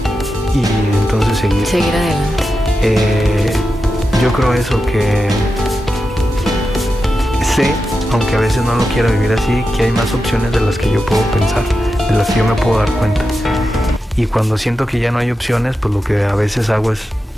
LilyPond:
<<
  \new Staff \with { instrumentName = "Clean electric guitar" } { \time 4/4 \key g \mixolydian \tempo 4 = 103 g'2 a'8 b'8 g'4 | e'8 f'8 e'2~ e'8 r8 | g'2 b'4 b'4 | a'2 a'4. r8 |
g'4. r8 a'8 b'8 g'8 f'8~ | f'8 f'4 ees'2 r8 | }
  \new Staff \with { instrumentName = "Tine electric piano" } { \time 4/4 \key g \mixolydian << { r1 | r2. a''4 | r1 | r1 |
r1 | r1 | } \\ { <b g' a'>8 <b g' a'>8 <b g' a'>8 <b g' a'>8 <b g' a'>8 <b g' a'>8 <b g' a'>8 <b g' a'>8 | <e' f' a'>8 <e' f' a'>8 <e' f' a'>8 <e' f' a'>8 <e' f' a'>8 <e' f' a'>8 <e' f' c''>8 <e' f' b'>8 | <b g' a'>8 <b g' a'>8 <b g' a'>8 <b g' a'>8 <b g' a'>8 <b g' a'>8 <b g' a'>8 <b g' a'>8 | <c' e' a'>8 <c' e' a'>8 <c' e' a'>8 <c' e' a'>8 <c' e' g'>8 <c' e' a'>8 <c' e' a'>8 <c' e' b'>8 |
<b g' a'>8 <b g' a'>8 <b g' a'>8 <b g' a'>8 <b g' a'>8 <b g' a'>8 <b g' a'>8 <b g' a'>8 | <e' f' a'>8 <e' f' a'>8 <e' f' a'>8 <e' f' c''>8 <b dis' a'>8 <b dis' b'>8 <b dis' a'>8 <b dis' a'>8 | } >> }
  \new Staff \with { instrumentName = "FM bass" } { \clef bass \time 4/4 \key g \mixolydian g,,8 g,,8 g,,8 g,,8 g,,8 g,,8 g,,8 g,,8 | g,,8 g,,8 g,,8 g,,8 g,,8 g,,8 g,,8 g,,8 | g,,8 g,,8 g,,8 g,,8 g,,8 g,,8 g,,8 g,,8 | g,,8 g,,8 g,,8 g,,8 g,,8 g,,8 g,,8 g,,8 |
g,,8 g,,8 g,,8 g,,8 g,,8 g,,8 g,,8 g,,8 | g,,8 g,,8 g,,8 g,,8 b,,8 b,,8 b,,8 b,,8 | }
  \new DrumStaff \with { instrumentName = "Drums" } \drummode { \time 4/4 <hh bd>8 hh16 hh16 <hh sn>8 hh16 hh16 <hh bd>8 <hh bd>16 hh16 <hh sn>8 hh16 hh16 | <hh bd>8 hh16 hh16 <hh sn>8 <hh bd>16 hh16 <hh bd>8 <hh bd>16 hh16 <hh sn>8 <hh bd>16 hh16 | <hh bd>8 hh16 hh16 <hh sn>8 hh16 hh16 <hh bd>8 <hh bd>16 hh16 <hh sn>8 hh16 hh16 | <hh bd>8 hh16 hh16 <hh sn>8 hh16 hh16 hh8 <hh bd>16 hh16 <hh sn>8 <hh bd>16 hh16 |
<hh bd>8 hh16 hh16 <hh sn>8 hh16 hh16 <hh bd>8 <hh bd>16 hh16 <hh sn>8 hh16 hh16 | <hh bd>8 hh16 hh16 <hh sn>8 <hh bd>16 hh16 <hh bd>8 <hh bd>16 hh16 tommh8 toml16 tomfh16 | }
>>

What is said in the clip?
y entonces seguir. Seguir adelante. Eh, yo creo eso, que sé, aunque a veces no lo quiera vivir así, que hay más opciones de las que yo puedo pensar, de las que yo me puedo dar cuenta. Y cuando siento que ya no hay opciones, pues lo que a veces hago es